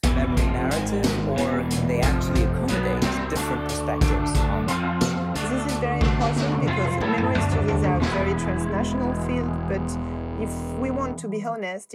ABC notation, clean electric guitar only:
X:1
M:6/8
L:1/8
Q:3/8=60
K:none
V:1 name="Clean electric guitar" clef=bass
[E,,B,,E,] [F,,C,F,] [^G,,^D,^G,]2 [E,,B,,E,]2 | [F,,C,F,]2 [B,,^F,B,] [C,G,C] [D,A,D]2 | [D,A,D] [D,A,D] [F,CF]2 [D,A,D]2 | [D,A,D]2 [F,CF] [A,EA] [D,A,D]2 |
[E,^G,B,E]6- | [E,^G,B,E]6 |]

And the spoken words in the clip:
memory narrative or can they actually accommodate different perspectives on the past? This is very important because memory studies are a very transnational field, but if we want to be honest,